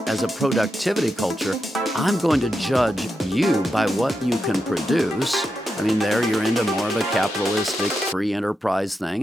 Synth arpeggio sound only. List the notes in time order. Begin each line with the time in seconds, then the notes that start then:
0.18 C4
0.41 A3
0.51 A3
0.63 A3
0.74 A3
0.96 A3
1.08 A3
1.19 A3
1.30 E4
1.53 C4
1.63 A3
1.75 A3
1.86 E4
1.97 A3
2.08 A3
2.31 C4
2.42 G4
2.53 A#3
2.65 G4
2.87 C#4
3.09 A#3
3.20 C4
3.32 G4
3.43 A#3
3.54 G4
3.77 C#4
3.99 A#3
4.10 C4
4.21 G4
4.32 A#3
4.44 G4
4.66 C#4
4.89 A#3
4.99 C4
5.11 G4
5.22 A#3
5.33 G4
5.56 C#4
5.78 A#3
5.89 C4
6.01 G4
6.11 A#3
6.23 G4
6.34 C4
6.45 G4
6.56 A#3
6.68 G4
6.78 C4
6.90 G4
7.01 A#3
7.12 G4
7.23 C4
7.35 G4
7.46 A#3
7.57 G4
7.68 C4
7.80 G4
7.90 C4
8.02 G4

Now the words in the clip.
As a productivity culture, I'm going to judge you by what you can produce. I mean, there you're into more of a capitalistic free enterprise thing.